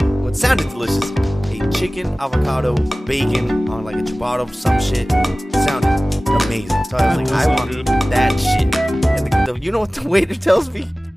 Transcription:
0.00 analog synth bass G1, marimba G3 B3 D4 G4, kick
0.43 analog synth bass F#1, marimba G3 B3 D4 G4, kick
0.59 cross-stick
0.87 analog synth bass G1, marimba G3 B3 D4 G4
1.02 cross-stick
1.16 analog synth bass G1, marimba G3 B3 D4 G4, kick
1.60 analog synth bass A1, marimba G3 B3 D4 G4
1.75 cross-stick
2.04 analog synth bass G1
2.33 analog synth bass D2, marimba F#3 A3 D4 F#4, kick
2.77 marimba F#3 A3 D4 F#4, kick
2.92 cross-stick
3.20 analog synth bass A1, marimba F#3 A3 D4 F#4
3.35 cross-stick
3.49 marimba F#3 A3 D4 F#4
3.93 marimba F#3 A3 D4 F#4
4.66 analog synth bass G1, marimba G3 B3 D4 G4, flute G5, kick, high bongo, shaker
4.81 shaker
4.95 closed hi-hat, shaker
5.10 analog synth bass F#1, marimba G3 B3 D4 G4, flute F#5, kick, shaker
5.24 cross-stick, shaker
5.39 shaker
5.53 analog synth bass G1, marimba G3 B3 D4 G4, flute G5, closed hi-hat, high bongo, shaker
5.68 cross-stick, shaker
5.82 analog synth bass G1, marimba G3 B3 D4 G4, flute G5, kick, high bongo, shaker
5.97 shaker
6.12 closed hi-hat, shaker
6.26 analog synth bass A1, marimba G3 B3 D4 G4, flute B5, shaker
6.41 cross-stick, clap, high bongo, shaker
6.55 shaker
6.70 analog synth bass G1, flute A5, closed hi-hat, low bongo, shaker
6.85 shaker
6.99 analog synth bass C2, marimba G3 C4 E4 G4, flute G5, kick, high bongo, shaker
7.14 shaker
7.28 closed hi-hat, shaker
7.42 marimba G3 C4 E4 G4, flute F#5, kick, shaker
7.58 cross-stick, shaker
7.72 shaker
7.86 analog synth bass G1, marimba G3 C4 E4 G4, flute G5, closed hi-hat, high bongo, shaker
8.01 cross-stick, shaker
8.15 marimba G3 C4 E4 G4, flute G5, high bongo, shaker
8.30 cross-stick, shaker
8.45 flute F#5, closed hi-hat, shaker
8.59 marimba G3 C4 E4 G4, kick, shaker
8.73 flute E5, cross-stick, clap, high bongo, shaker
8.88 marimba G3 C4 E4 G4, shaker
9.03 analog synth bass D2, flute E5, kick, closed hi-hat, low bongo, shaker
9.18 shaker
9.32 analog synth bass G1, marimba G3 B3 D4 G4, flute G5, kick, high bongo, shaker

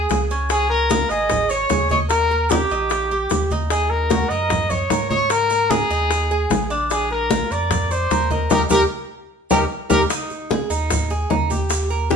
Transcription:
Already playing: cuban tres G#4, trumpet G#4
0.10 sub bass C#2, high bongo, low bongo, high conga, maracas
0.30 cuban tres C#4, maracas
0.49 cuban tres C#4, trumpet G#4, high bongo, high conga, maracas
0.70 trumpet A#4, high bongo, high conga
0.90 cuban tres F4, high bongo, high conga, maracas
1.10 sub bass G#1, cuban tres G#4, trumpet D#5, high conga, maracas
1.30 high bongo, high conga, low conga, maracas
1.49 trumpet C#5, cuban tres C#5, high bongo, high conga, maracas
1.69 sub bass D#2, cuban tres G#4, high bongo, low bongo, high conga, maracas
1.89 trumpet C#5, cuban tres D#5, high bongo, high conga, maracas
2.09 trumpet A#4, high bongo, high conga, maracas
2.31 cuban tres A#4, high bongo, high conga
2.49 trumpet G4, high bongo, high conga, maracas
2.70 sub bass A#1, cuban tres D#4, high bongo, maracas
2.90 high bongo, high conga, maracas
3.11 cuban tres G4, high bongo, high conga
3.30 sub bass D#2, high bongo, low bongo, high conga, maracas
3.50 cuban tres D#4, high conga, maracas
3.70 cuban tres D#4, trumpet G#4, high bongo, high conga, maracas
3.90 trumpet A#4, high bongo, high conga
4.10 cuban tres F#4, high bongo, high conga, maracas
4.30 sub bass F#2, cuban tres A#4, trumpet D#5, high conga, maracas
4.50 high bongo, high conga, low conga, maracas
4.70 trumpet C#5, cuban tres D#5, high bongo, high conga, low conga, maracas
4.90 sub bass G#2, cuban tres A#4, high bongo, low bongo, high conga, maracas
5.10 trumpet C#5, cuban tres D#5, high bongo, high conga, maracas
5.30 trumpet A#4, high bongo, high conga, maracas
5.50 cuban tres A#4, high bongo, high conga, maracas
5.70 trumpet G#4, high bongo, high conga, maracas
5.90 sub bass D#2, cuban tres D#4, high bongo, maracas
6.10 high bongo, high conga, maracas
6.31 cuban tres G#4, high bongo, high conga
6.50 sub bass A#1, high bongo, low bongo, high conga, maracas
6.70 cuban tres D4, maracas
6.90 cuban tres D4, trumpet G#4, high bongo, high conga, maracas
7.11 trumpet A#4, high bongo, high conga
7.30 cuban tres F4, high bongo, high conga, maracas
7.50 sub bass F2, cuban tres A#4, trumpet D5, high conga, maracas
7.71 high bongo, high conga, low conga, maracas
7.91 trumpet C5, cuban tres D5, high bongo, high conga, maracas
8.11 sub bass D#2, cuban tres A#4, high bongo, low bongo, high conga, maracas
8.30 trumpet A#4, cuban tres D#5, high bongo, high conga, maracas
8.50 sub bass D#2, cuban tres D#4 G4 A#4, trumpet A#4, low bongo, high conga, maracas
8.70 sub bass D#2, cuban tres D#4 G4 A#4, trumpet A#4, low bongo, high conga, maracas
9.50 sub bass D#2, cuban tres D#4 G4 A#4, trumpet A#4, low bongo, high conga, maracas
9.90 sub bass D#2, cuban tres D#4 G4 A#4, trumpet A#4, low bongo, high conga, maracas
10.10 cuban tres D#4, high bongo, high conga, maracas
10.30 high bongo, high conga, maracas
10.50 cuban tres G#4, high bongo, high conga, maracas
10.70 sub bass D#2, cuban tres D#4, high bongo, maracas
10.90 high bongo, high conga, low conga, maracas
11.10 cuban tres G#4, high bongo, high conga, maracas
11.30 sub bass D#2, cuban tres D#4, high bongo, low bongo, high conga, maracas
11.50 cuban tres G4, high conga, maracas
11.70 high bongo, high conga, maracas
11.90 cuban tres A#4, high bongo, high conga, maracas
12.10 cuban tres G4, high bongo, high conga, maracas

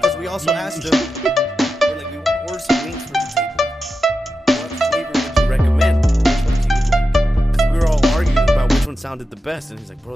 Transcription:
0.03 synth pluck D5, closed hi-hat
0.48 synth pluck E5, closed hi-hat
0.70 closed hi-hat
0.76 closed hi-hat
0.81 closed hi-hat
0.87 closed hi-hat
0.92 synth pluck D5, snare, closed hi-hat
1.15 closed hi-hat
1.25 synth pluck E5
1.37 synth pluck D5, closed hi-hat
1.59 snare, closed hi-hat
1.81 synth pluck D5, closed hi-hat
2.26 synth pluck E5, closed hi-hat
2.48 closed hi-hat
2.54 closed hi-hat
2.59 closed hi-hat
2.65 closed hi-hat
2.69 synth pluck F5, snare, closed hi-hat
2.92 closed hi-hat
3.00 closed hi-hat
3.07 closed hi-hat
3.15 synth pluck G5, closed hi-hat
3.20 closed hi-hat
3.22 closed hi-hat
3.26 closed hi-hat
3.29 closed hi-hat
3.31 closed hi-hat
3.37 synth pluck F5, closed hi-hat
3.59 synth pluck D5, closed hi-hat
3.82 open hi-hat
4.03 synth pluck E5, closed hi-hat
4.26 closed hi-hat
4.47 synth pluck D5, snare, closed hi-hat
4.70 closed hi-hat
4.77 synth pluck E5, closed hi-hat
4.85 closed hi-hat
4.92 synth pluck D5, closed hi-hat
5.14 snare, closed hi-hat
5.36 808-style bass D1, synth pluck D5, closed hi-hat
5.59 808-style bass D2
5.81 synth pluck E5, closed hi-hat
6.03 808-style bass A1, closed hi-hat
6.09 closed hi-hat
6.14 closed hi-hat
6.20 closed hi-hat
6.25 808-style bass C1, synth pluck F5, snare, closed hi-hat
6.48 808-style bass D1, closed hi-hat
6.55 closed hi-hat
6.63 closed hi-hat
6.70 synth pluck G5, closed hi-hat
6.76 closed hi-hat
6.77 closed hi-hat
6.81 closed hi-hat
6.85 closed hi-hat
6.87 closed hi-hat
6.92 synth pluck F5, closed hi-hat
7.14 808-style bass D1, synth pluck D5, closed hi-hat
7.37 808-style bass D1
7.59 synth pluck E5, closed hi-hat
7.81 808-style bass D1, closed hi-hat
7.87 closed hi-hat
7.92 closed hi-hat
7.98 closed hi-hat
8.03 synth pluck D5, snare, closed hi-hat
8.15 808-style bass D2
8.26 808-style bass D1, closed hi-hat
8.36 synth pluck E5
8.48 808-style bass D1, synth pluck D5, closed hi-hat
8.70 808-style bass F1, snare, closed hi-hat

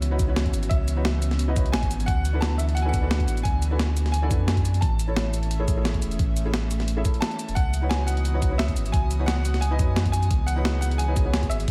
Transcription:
Already playing: sub bass C#2, analog synth pad E3 B3 C#4 F#4, grand piano E5
0.02 closed hi-hat, shaker
0.11 felt piano D#4 E4 F#4 B4 C#5
0.19 sub bass C#2, kick, closed hi-hat, shaker
0.27 felt piano C#4 E4 F#4 B4 C#5
0.36 snare, closed hi-hat
0.46 kick, closed hi-hat
0.53 sub bass G#1, closed hi-hat, shaker
0.63 closed hi-hat, shaker
0.69 sub bass C#2, grand piano E5, kick, closed hi-hat
0.88 closed hi-hat, shaker
0.96 felt piano D#4 E4 F#4 B4 C#5
1.05 snare, closed hi-hat
1.22 closed hi-hat, shaker
1.31 snare, closed hi-hat
1.39 closed hi-hat, shaker
1.48 felt piano D#4 E4 F#4 B4 D#5
1.55 sub bass C#2, felt piano D#4 E4 F#4 B4 C#5, kick, closed hi-hat, shaker
1.66 closed hi-hat
1.72 sub bass G#1, grand piano G#5, snare, closed hi-hat
1.83 kick, closed hi-hat
1.91 closed hi-hat, shaker
2.00 closed hi-hat, shaker
2.06 sub bass D2, analog synth pad D4 F#4, grand piano F#5, kick, closed hi-hat
2.25 closed hi-hat, shaker
2.33 felt piano D4 E4 F#4 A4 B4
2.41 grand piano A5, snare, closed hi-hat
2.58 grand piano E5, closed hi-hat, shaker
2.69 closed hi-hat
2.75 grand piano F#5, closed hi-hat, shaker
2.82 felt piano D4 E4 F#4 A4 B4, grand piano G#5
2.89 grand piano F#5
2.94 sub bass D2, kick, closed hi-hat, shaker
3.02 felt piano D4 E4 F#4 A4 B4
3.11 snare, closed hi-hat
3.20 kick, closed hi-hat
3.28 sub bass A1, closed hi-hat, shaker
3.37 closed hi-hat, shaker
3.43 sub bass D2, grand piano G#5, kick, closed hi-hat
3.62 closed hi-hat, shaker
3.71 felt piano D4 E4 F#4 A4 B4
3.79 snare, closed hi-hat
3.97 closed hi-hat, shaker
4.06 snare, closed hi-hat
4.12 grand piano G#5, closed hi-hat, shaker
4.22 felt piano D4 E4 F#4 A4 D5
4.30 sub bass F#2, felt piano D4 E4 F#4 A4 B4, kick, closed hi-hat, shaker
4.48 snare, closed hi-hat
4.57 kick, closed hi-hat
4.65 closed hi-hat, shaker
4.74 closed hi-hat, shaker
4.81 sub bass A1, analog synth pad E3 A3 C#4 E5, grand piano A5, kick, closed hi-hat
4.99 closed hi-hat, shaker
5.07 felt piano C#4 E4 A4 C#5
5.17 snare, closed hi-hat
5.34 closed hi-hat, shaker
5.43 closed hi-hat
5.51 closed hi-hat, shaker
5.59 felt piano C#4 E4 G#4 A4 C#5
5.68 sub bass A1, kick, closed hi-hat, shaker
5.76 felt piano C#4 E4 G#4 A4 C#5
5.85 snare, closed hi-hat
5.94 kick, closed hi-hat
6.02 sub bass E1, closed hi-hat, shaker
6.11 closed hi-hat, shaker
6.19 sub bass A1, kick, closed hi-hat
6.37 closed hi-hat, shaker
6.45 felt piano C#4 E4 G#4 A4 C#5
6.54 snare, closed hi-hat
6.71 closed hi-hat, shaker
6.80 snare, closed hi-hat
6.88 closed hi-hat, shaker
6.96 felt piano C#4 E4 G#4 A4 E5
7.04 felt piano E4 A4 C#5, kick, closed hi-hat, shaker
7.14 closed hi-hat
7.21 grand piano A5, snare, closed hi-hat
7.31 closed hi-hat
7.39 closed hi-hat, shaker
7.48 sub bass E1, closed hi-hat, shaker
7.55 sub bass C#2, analog synth pad E3 B3 F#4 D#6, grand piano F#5, kick, closed hi-hat
7.74 closed hi-hat, shaker
7.81 felt piano D#4 E4 F#4 B4 C#5
7.89 grand piano G#5, snare, closed hi-hat
8.07 grand piano F#5, closed hi-hat, shaker
8.17 closed hi-hat
8.25 closed hi-hat, shaker
8.33 felt piano D#4 E4 F#4 B4 C#5
8.42 sub bass C#2, kick, closed hi-hat, shaker
8.50 felt piano C#4 E4 F#4 B4 C#5
8.58 grand piano E5, snare, closed hi-hat
8.68 kick, closed hi-hat
8.76 sub bass G#1, closed hi-hat, shaker
8.86 closed hi-hat, shaker
8.92 sub bass C#2, grand piano G#5, kick, closed hi-hat
9.11 closed hi-hat, shaker
9.19 felt piano D#4 E4 F#4 B4 C#5
9.26 grand piano F#5, snare, closed hi-hat
9.45 closed hi-hat, shaker
9.54 snare, closed hi-hat
9.61 grand piano G#5, closed hi-hat, shaker
9.71 felt piano D#4 E4 F#4 B4 D#5
9.78 sub bass F#2, felt piano D#4 E4 F#4 B4 C#5, kick, closed hi-hat, shaker
9.96 snare, closed hi-hat
10.06 kick, closed hi-hat
10.12 grand piano G#5, closed hi-hat, shaker
10.23 closed hi-hat, shaker
10.31 sub bass C#2, analog synth pad G#4, kick, closed hi-hat
10.47 grand piano F#5, closed hi-hat, shaker
10.56 felt piano D#4 E4 F#4 B4 C#5
10.65 snare, closed hi-hat
10.81 grand piano F#5, closed hi-hat, shaker
10.91 closed hi-hat
10.98 grand piano G#5, closed hi-hat, shaker
11.08 felt piano D#4 E4 F#4 B4 C#5
11.16 sub bass C#2, kick, closed hi-hat, shaker
11.25 felt piano C#4 E4 F#4 B4 C#5
11.34 snare, closed hi-hat
11.43 kick, closed hi-hat
11.50 sub bass G#1, grand piano E5, closed hi-hat, shaker
11.60 closed hi-hat, shaker

